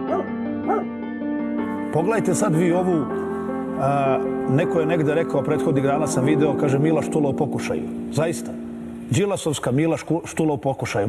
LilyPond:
\new Staff \with { instrumentName = "Steel-string acoustic guitar" } { \time 4/4 \key ees \lydian \tempo 4 = 79 <g, a'>16 bes16 d'16 bes16 d'16 a'16 d'16 bes16 <g, a'>16 bes16 d'16 bes16 d'16 a'16 f,16 a16 | <f, g'>16 a16 c'16 a16 c'16 g'16 c'16 a16 <f, g'>16 a16 c'16 a16 c'16 g'16 c'16 a16 | <ees f bes d' g'>1 | }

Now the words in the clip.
Pogledajte sad vi ovu a, neko je negde rekao, prethodnih dana sam video, kaže Mila Štula u pokušaju. Zaista. Đilasovska Mila Štula u pokušaju.